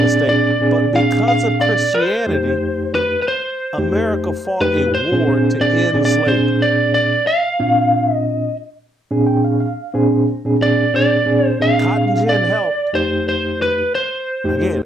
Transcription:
Already playing: A#2 C4 D4 G#4 D5
0.27 A#2 C4 D4 G#4 D5
0.61 A#2 C4 D4 G#4
0.93 A#2 C4 D4 G#4 F5
1.28 F5
1.61 D5
1.94 C5
2.26 F2 A3 D#4 G4
2.95 B4
3.22 B4
3.28 C5
3.78 F2 A3 D#4 G4
4.60 F2 A3 D#4 G4 B4
4.95 C5
5.12 A#2 C4 D4 G#4
5.27 A#2 C4 D4 G#4
5.60 A#2 C4 D4 G#4 D5
5.94 A#2 C4 D4 G#4
6.05 D5
6.26 A#2 C4 D4 G#4 C5
6.62 D5
6.94 D5
7.27 F5
7.59 A#2 C4 D4 F4
8.14 D#5
9.11 A#2 C4 D4 G#4
9.27 G5
9.45 F5
9.60 F5
9.94 A#2 C4 D4 G#4 C5
10.45 A#2 C4 D4 G#4
10.61 A#2 C4 D4 G#4 D5
10.93 A#2 C4 D4 G#4 D5
11.26 A#2 C4 D4 G#4
11.47 C5
11.60 A#2 C4 D4 G#4 F5
12.29 D5
12.93 F2 A3 D#4 G4 C5
13.29 C5
13.62 B4
13.95 C5
14.44 F2 A3 D#4 G4

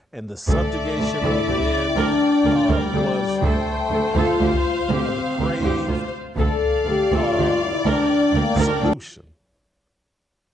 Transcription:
0.47 D2 A3 A4 D5 E5, taiko
0.99 D2 A4
1.22 D2 E4 A4
1.48 D2 G4
1.60 taiko
1.96 D2 D4 A#4 G5
2.45 D2 A#4
2.69 D2 G3 A#4
2.93 D2 A4
3.41 D2 A3 A4 C5, taiko
3.90 D2 A4
4.15 D2 F4 A4 F5
4.39 D2 G4
4.54 taiko
4.89 D2 C4 G4
5.38 D2 G4
5.62 D2 G4
5.87 D2 F4
6.37 D2 A4 D5 F5, taiko
6.87 D2 G4 A4
7.11 D2 F4 A4
7.36 D2 G4
7.62 E4
7.84 D2 D4 A#4 G5
8.33 D2 A#3 A#4
8.57 D2 D4 A#4
8.82 D2 A4

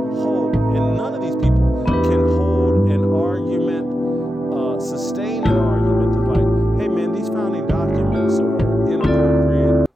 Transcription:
Already playing: A3 C4 D#4 F#4 B4
0.08 C4
0.53 A1
1.43 B1
1.86 E2 E3 B3 D4 E4 G4
1.91 G4 B4
2.77 G2
5.43 A1 A3 C#4 E4 F4
5.48 G4 C#5
6.35 A1
7.69 G1
8.12 A3 E4 F4 G4 C#5
8.59 A1
9.01 D2 D3 C4 E4 F4 A4 E5
9.06 A4 D5

